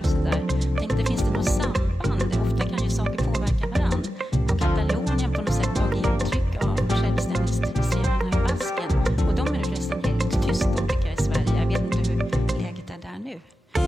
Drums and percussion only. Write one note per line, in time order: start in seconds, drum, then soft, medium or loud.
0.04 kick loud
0.04 shaker medium
0.32 cross-stick medium
0.32 high conga medium
0.32 shaker soft
0.50 shaker medium
0.61 shaker medium
0.90 cross-stick medium
0.90 low conga medium
0.90 shaker soft
1.06 high conga medium
1.06 shaker medium
1.18 kick medium
1.18 shaker medium
1.35 high conga medium
1.47 kick medium
1.47 shaker medium
1.62 cross-stick medium
1.62 shaker medium
1.75 kick loud
1.75 cross-stick medium
1.75 shaker medium
2.04 low conga medium
2.04 shaker soft
2.20 cross-stick medium
2.20 high conga medium
2.20 shaker medium
2.33 shaker medium
2.61 cross-stick medium
2.61 high conga medium
2.61 shaker soft
2.78 shaker medium
2.90 shaker medium
3.18 cross-stick medium
3.18 low conga medium
3.18 shaker soft
3.35 mid tom medium
3.35 high conga medium
3.35 shaker medium
3.47 kick medium
3.47 low conga medium
3.47 shaker medium
3.64 high conga medium
3.75 kick medium
3.75 shaker medium
3.91 cross-stick medium
3.91 shaker medium
4.04 high tom medium
4.04 shaker medium
4.33 mid tom medium
4.33 low conga medium
4.33 shaker soft
4.48 floor tom medium
4.48 high conga medium
4.48 shaker medium
4.61 kick loud
4.61 shaker medium
4.89 cross-stick medium
4.89 high conga medium
4.89 shaker soft
5.07 shaker medium
5.18 shaker medium
5.47 cross-stick medium
5.47 low conga medium
5.47 shaker soft
5.63 high conga medium
5.63 shaker medium
5.76 kick medium
5.76 shaker medium
5.92 high conga medium
6.04 kick medium
6.04 shaker medium
6.20 cross-stick medium
6.20 shaker medium
6.32 kick loud
6.32 cross-stick medium
6.32 shaker medium
6.62 low conga medium
6.62 shaker soft
6.77 cross-stick loud
6.77 mid tom loud
6.77 high conga medium
6.77 shaker medium
6.90 shaker medium
7.18 cross-stick medium
7.18 high conga medium
7.18 shaker soft
7.35 shaker medium
7.47 shaker medium
7.76 low conga medium
7.76 shaker soft
7.92 high conga medium
7.92 shaker medium
8.04 kick medium
8.04 shaker medium
8.21 high conga medium
8.32 kick medium
8.32 shaker medium
8.48 cross-stick medium
8.48 shaker medium
8.60 cross-stick medium
8.60 shaker medium
8.90 kick loud
8.90 low conga medium
8.90 shaker soft
9.05 cross-stick medium
9.05 mid tom loud
9.05 high conga medium
9.05 shaker medium
9.18 kick loud
9.18 shaker medium
9.46 cross-stick medium
9.46 high conga medium
9.46 shaker soft
9.64 shaker medium
9.76 shaker medium
10.04 cross-stick medium
10.04 low conga medium
10.04 shaker soft
10.20 high conga medium
10.20 shaker medium
10.33 kick medium
10.33 shaker medium
10.49 high conga medium
10.61 kick medium
10.61 shaker medium
10.77 cross-stick medium
10.77 shaker medium
10.89 kick loud
10.89 cross-stick medium
10.89 shaker medium
11.19 low conga medium
11.19 shaker soft
11.34 cross-stick loud
11.34 mid tom loud
11.34 high conga medium
11.34 shaker medium
11.47 shaker medium
11.75 cross-stick medium
11.75 high conga medium
11.75 shaker soft
11.92 shaker medium
12.04 shaker medium
12.33 cross-stick medium
12.33 low conga medium
12.33 shaker soft
12.49 mid tom medium
12.49 high conga medium
12.49 shaker medium
13.75 kick loud
13.75 crash medium
13.75 shaker medium